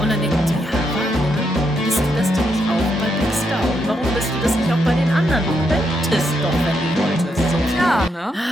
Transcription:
Already playing: picked electric bass D2, distorted electric guitar D3
0.11 ride, shaker
0.31 picked electric bass E2, distorted electric guitar E3, kick, snare, ride, shaker
0.52 muted distorted electric guitar stroke, muted picked electric bass stroke, ride, shaker
0.72 picked electric bass D2, distorted electric guitar D3, kick, snare, ride, shaker
0.92 picked electric bass A2, distorted electric guitar A3, ride
1.13 picked electric bass D2, distorted electric guitar D3, kick, snare, ride, shaker
1.34 picked electric bass F#2, distorted electric guitar F#3, ride, shaker
1.54 picked electric bass D2, distorted electric guitar D3, kick, snare, ride, shaker
1.76 picked electric bass A2, distorted electric guitar A3, ride, shaker
1.96 picked electric bass D2, distorted electric guitar D3, kick, snare, ride, shaker
2.17 picked electric bass F#2, distorted electric guitar F#3, ride, shaker
2.37 picked electric bass A1, distorted electric guitar A2, kick, snare, ride, shaker
2.58 ride, shaker
2.78 picked electric bass G1, distorted electric guitar G2, kick, snare, ride, shaker
3.00 ride
3.20 picked electric bass A1, distorted electric guitar A2, kick, snare, ride, shaker
3.42 ride, shaker
3.62 picked electric bass C2, distorted electric guitar C3, kick, snare, ride, shaker
3.83 muted picked electric bass stroke, muted distorted electric guitar stroke, ride, shaker
4.03 picked electric bass C2, distorted electric guitar C3, kick, snare, ride, shaker
4.24 ride, shaker
4.44 picked electric bass A1, distorted electric guitar A2, kick, snare, ride, shaker
4.66 picked electric bass E2, distorted electric guitar E3, ride, shaker
4.86 kick, snare, ride, shaker
5.06 ride, shaker
5.28 picked electric bass D2, distorted electric guitar D3, kick, snare, shaker
5.47 picked electric bass D#2, distorted electric guitar D#3, mid tom, shaker
5.58 floor tom
5.69 picked electric bass E1, distorted electric guitar E2, kick, snare, ride
5.90 ride
6.10 picked electric bass D2, distorted electric guitar D3, snare, ride
6.32 ride
6.52 picked electric bass E1, distorted electric guitar E2, kick, snare, ride
6.74 ride
6.95 picked electric bass G1, distorted electric guitar G2, snare, ride
7.16 muted distorted electric guitar stroke, muted picked electric bass stroke, ride
7.37 picked electric bass E1, distorted electric guitar E2, kick, snare, ride
7.57 picked electric bass B1, distorted electric guitar B2, kick, ride
7.78 picked electric bass E1, distorted electric guitar E2, snare, ride
7.99 picked electric bass A1, distorted electric guitar A2, kick, ride

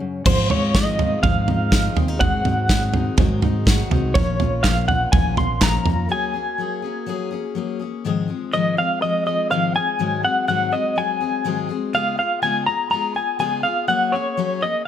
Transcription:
Already playing: steel-string acoustic guitar C#3 F#3 G#3 C#4
0.00 steel-string acoustic guitar F#2
0.25 steel-string acoustic guitar G#2 D#3 F3 G#3 C4 F4 G#4, picked electric bass G#2, french horn section C4 G#4 F5, clean electric guitar C5, kick, floor tom, crash
0.49 picked electric bass G#2, steel-string acoustic guitar F3 G#3 C4 G#4, clean electric guitar C#5, floor tom
0.74 steel-string acoustic guitar D#3 F3 G#3 C4 G#4, clean electric guitar D#5, kick, snare
0.98 steel-string acoustic guitar F3 G#3 C4 D#4 G#4, floor tom
1.23 steel-string acoustic guitar G#2 D#3 F3 G#3 C4 G#4, picked electric bass G#2, clean electric guitar F5, kick, floor tom
1.47 steel-string acoustic guitar F3 G#3 C4 D#4 G#4, floor tom
1.70 steel-string acoustic guitar D#3 F3 G#3 C4 F4 G#4, kick, snare
1.95 picked electric bass D#2, steel-string acoustic guitar F3 G#3 C4 G#4, floor tom
2.08 steel-string acoustic guitar D#4
2.19 steel-string acoustic guitar G#2 D#3 F#3 G#3 C4 F#4 G#4, picked electric bass G#2, french horn section F#4, clean electric guitar F#5, kick, floor tom
2.44 picked electric bass G#2, steel-string acoustic guitar F#3 G#3 C4 G#4, floor tom
2.68 steel-string acoustic guitar D#3 F#3 G#3 C4 G#4, kick, snare
2.92 steel-string acoustic guitar F#3 G#3 C4 D#4 G#4, floor tom
3.17 steel-string acoustic guitar G#2 D#3 F#3 G#3 C4 G#4, picked electric bass G#2, kick, floor tom
3.41 steel-string acoustic guitar F#3 G#3 C4 D#4 G#4, floor tom
3.65 steel-string acoustic guitar D#3 F#3 G#3 F#4 G#4, kick, snare
3.90 picked electric bass C2, steel-string acoustic guitar F#3 G#3 C4 D#4 G#4, floor tom
4.14 steel-string acoustic guitar A#2 F3 A#3 C#4 F4, french horn section C#4 A#4 F5, clean electric guitar C#5, kick, floor tom
4.40 picked electric bass A#1, steel-string acoustic guitar A#3 C#4 F4, floor tom
4.63 steel-string acoustic guitar F3 A#3 C#4, clean electric guitar F5, kick, snare, clap
4.67 steel-string acoustic guitar F4
4.87 steel-string acoustic guitar A#3 C#4 F4, clean electric guitar F#5, floor tom
5.12 picked electric bass A#1, steel-string acoustic guitar A#2 F3 A#3 C#4 F4, clean electric guitar G#5, kick, floor tom
5.36 steel-string acoustic guitar A#3 C#4 F4, clean electric guitar C6, floor tom
5.61 steel-string acoustic guitar F3 A#3 C#4 F4, clean electric guitar A#5, kick, snare, clap
5.84 picked electric bass F2, steel-string acoustic guitar A#3 C#4 F4, floor tom
6.09 steel-string acoustic guitar F#3 A#3 C#4 G#4, french horn section A#3 F#4 G#4, clean electric guitar G#5
6.34 steel-string acoustic guitar A#3 C#4 G#4
6.58 steel-string acoustic guitar F#3 A#3 C#4 G#4
6.82 steel-string acoustic guitar A#3 C#4 G#4
7.06 steel-string acoustic guitar F#3 A#3 C#4 G#4
7.31 steel-string acoustic guitar A#3 C#4 G#4
7.55 steel-string acoustic guitar F#3 A#3 C#4 G#4
7.79 steel-string acoustic guitar A#3 C#4 G#4
8.05 steel-string acoustic guitar G#2 D#3 F3 G#3 C4 G#4
8.28 steel-string acoustic guitar F3 G#3 C4 G#4
8.52 steel-string acoustic guitar G#2 D#3 F3 G#3 C4 G#4, clean electric guitar D#5
8.77 steel-string acoustic guitar F3 G#3 C4 G#4, clean electric guitar F5
9.02 steel-string acoustic guitar F3 G#3 C4 G#4, clean electric guitar D#5
9.26 steel-string acoustic guitar F3 G#3 C4 G#4, clean electric guitar D#5
9.50 steel-string acoustic guitar G#2 D#3 F3 G#3 C4 G#4, clean electric guitar F5
9.75 steel-string acoustic guitar F3 G#3 C4 G#4, clean electric guitar G#5
9.99 steel-string acoustic guitar G#2 D#3 F#3 G#3 C4 G#4
10.23 steel-string acoustic guitar F#3 G#3 C4 G#4, clean electric guitar F#5
10.48 steel-string acoustic guitar G#2 D#3 F#3 G#3 C4 G#4, clean electric guitar F#5
10.71 steel-string acoustic guitar F#3 G#3 C4 G#4, clean electric guitar D#5
10.96 steel-string acoustic guitar F#3 G#3 C4 G#4, clean electric guitar G#5
11.21 steel-string acoustic guitar F#3 G#3 C4 G#4
11.44 steel-string acoustic guitar G#2 D#3 F#3 G#3 C4 G#4
11.69 steel-string acoustic guitar F#3 G#3 C4 G#4
11.93 steel-string acoustic guitar C#3 G#3 B3 F4 G#4, clean electric guitar F5
12.18 steel-string acoustic guitar B3 F4 G#4, clean electric guitar F5
12.42 steel-string acoustic guitar C#3 G#3 B3 F4 G#4, clean electric guitar G#5
12.66 steel-string acoustic guitar B3 F4 G#4, clean electric guitar A#5
12.90 steel-string acoustic guitar G#3 B3 F4 G#4, clean electric guitar A#5
13.15 steel-string acoustic guitar B3 F4 G#4, clean electric guitar G#5
13.39 steel-string acoustic guitar C#3 G#3 B3 F4 G#4, clean electric guitar G#5
13.63 steel-string acoustic guitar B3 F4 G#4, clean electric guitar F5
13.88 steel-string acoustic guitar F#3 A#3 C#4 G#4, clean electric guitar F#5
14.12 steel-string acoustic guitar A#3 C#4 G#4, clean electric guitar C#5
14.37 steel-string acoustic guitar F#3 A#3 C#4 G#4
14.61 steel-string acoustic guitar A#3 C#4 G#4, clean electric guitar D#5

